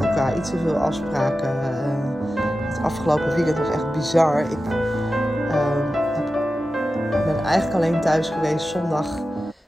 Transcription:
\new Staff \with { instrumentName = "Grand piano" } { \time 12/8 \key e \phrygian \tempo 4. = 50 << { e''4. d''4. c''4 b'8 a'8 r4 | b'8 c''8 d''8 e''8 d''8 c''8 d''8 e''8 e''8 gis''4. | } \\ { gis,,16 gis,16 b16 d'16 e'16 b'16 e'16 b'16 e'16 d'16 b16 gis,16 a,,16 e,16 a16 c'16 e'16 c'16 e'16 c'16 e'16 c'16 a16 e,16 | a,,16 a,16 b16 d'16 f'16 d'16 f'16 d'16 f'16 d'16 b16 a,16 gis,,16 gis,16 b16 d'16 e'16 b'16 e'16 b'16 e'16 d'16 b16 gis,16 | } >> }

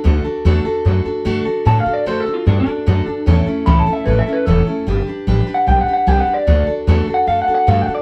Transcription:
<<
  \new Staff \with { instrumentName = "Clean electric guitar" } { \time 4/4 \key d \major \tempo 4 = 150 d'8 r2. r8 | \tuplet 3/2 { a''8 f''8 d''8 c''8 a'8 f'8 d'8 d'4~ } d'4~ | d'8 r8 \tuplet 3/2 { b''8 a''8 e''8 b'8 e''8 b'8 } a'8 r8 | r4 \tuplet 3/2 { r4 fis''8 g''8 fis''8 fis''8 g''8 fis''8 d''8~ } |
d''8 r8 \tuplet 3/2 { r4 fis''8 f''8 fis''8 fis''8 f''8 fis''8 d''8 } | }
  \new Staff \with { instrumentName = "Steel-string acoustic guitar" } { \time 4/4 \key d \major <d a d' fis' a'>8 <d' fis' a'>8 <d a d' fis' a'>8 <d' fis' a'>8 <a d' fis' a'>8 <d' fis' a'>8 <d a d' fis' a'>8 <d' fis' a'>8 | <d a d' fis' a'>8 <d' fis' a'>8 <d a d' fis' a'>8 <d' fis' a'>8 <a d' fis' a'>8 <d' fis' a'>8 <d a d' fis' a'>8 <d' fis' a'>8 | <a, e a cis' e' a'>8 <a cis' e' a'>8 <a, e a cis' e' a'>8 <a cis' e' a'>8 <a cis' e' a'>8 <a cis' e' a'>8 <a, e a cis' e' a'>8 <a cis' e' a'>8 | <g d' g' b'>8 <d' g' b'>8 <g d' g' b'>8 <d' g' b'>8 <g d' g' b'>8 <d' g' b'>8 <g d' g' b'>8 <d' g' b'>8 |
<d a d' fis' a'>8 <d' fis' a'>8 <d a d' fis' a'>8 <d' fis' a'>8 <a d' fis' a'>8 <d' fis' a'>8 <d a d' fis' a'>8 <d' fis' a'>8 | }
  \new Staff \with { instrumentName = "Upright bass" } { \clef bass \time 4/4 \key d \major d,8 r8 e,8 r8 fis,8 r8 g,8 r8 | a,8 r8 fis,8 r8 g,8 r8 fis,8 r8 | e,8 r8 cis,8 r8 a,,8 r8 e,,8 r8 | g,,8 r8 a,,8 r8 b,,8 r8 c,8 r8 |
d,8 r8 e,8 r8 fis,8 r8 g,8 r8 | }
>>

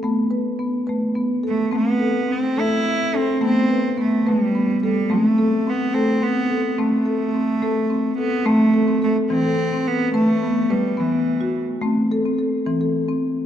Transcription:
<<
  \new Staff \with { instrumentName = "Marimba" } { \time 6/8 \key a \minor \tempo 4. = 71 b8 b'8 b8 b'8 b8 a'8 | c'8 a'8 c'8 a'8 c'8 a'8 | b8 b'8 b8 b'8 b8 a'8 | c'8 a'8 c'8 a'8 c'8 a'8 |
c'8 a'8 c'8 a'8 c'8 a'8 | c'8 a'16 c'16 a'8 c'16 a'8 c'8 r16 | b'8 b8 b'8 r16 b8 fis'8 r16 | c'8 a'16 c'16 a'8 c'16 a'8 c'8 r16 | }
  \new Staff \with { instrumentName = "Marimba" } { \time 6/8 \key a \minor a4. a8 r4 | a4. a8 r4 | a4. a8 r4 | a4. a8 r4 |
a4. a8 r4 | a4. e4. | a4. b4. | a4. e4. | }
  \new Staff \with { instrumentName = "Cello" } { \time 6/8 \key a \minor r2 r8 a8 | b4 c'8 e'4 c'8 | c'4 a8 g4 g8 | a4 b8 c'8 b4 |
a2~ a8 b8 | a4 a8 c'4 b8 | a4 g8 e4 r8 | r2. | }
>>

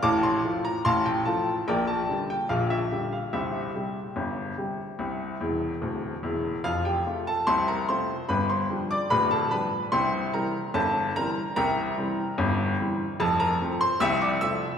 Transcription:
<<
  \new Staff \with { instrumentName = "Grand piano" } { \time 2/4 \key f \major \tempo 4 = 73 <f'' a'' d'''>16 c'''8 bes''16 <f'' a'' c'''>16 g''16 a''8 | <bes' d'' g''>16 a''8 g''16 f''16 e''8 f''16 | <g' c'' e''>2~ | <g' c'' e''>4. r8 |
<f' f''>16 <g' g''>8 <a' a''>16 <c'' c'''>16 <bes' bes''>16 <c'' c'''>8 | <b' b''>16 <c'' c'''>8 <d'' d'''>16 <b' b''>16 <a' a''>16 <b' b''>8 | <c'' g'' c'''>8 <bes' bes''>8 <a' a''>8 <bes' bes''>8 | <bes' g'' bes''>2 |
<a' a''>16 <bes' bes''>8 <c'' c'''>16 <e'' e'''>16 <d'' d'''>16 <e'' e'''>8 | }
  \new Staff \with { instrumentName = "Grand piano" } { \clef bass \time 2/4 \key f \major <a,, a,>8 <f a f'>8 <a,, a,>8 <f a f'>8 | <bes,, bes,>8 <d g g'>8 <bes,, bes,>8 <d g g'>8 | <c, c>8 <c g g'>8 <g,, g,>8 <c g g'>8 | <c, c>8 <e,, e,>8 <d,, d,>8 <e,, e,>8 |
<f,, f,>8 <c a f'>8 <c, c>8 <c a f'>8 | <g,, g,>8 <f g d'>8 <d,, d,>8 <f g d'>8 | <c, c>8 <e g c'>8 <g,, g,>8 <e g c'>8 | <c, c>8 <e g c'>8 <g,, g,>8 <e g c'>8 |
<f,, f,>8 <f a c'>8 <c, c>8 <f a c'>8 | }
>>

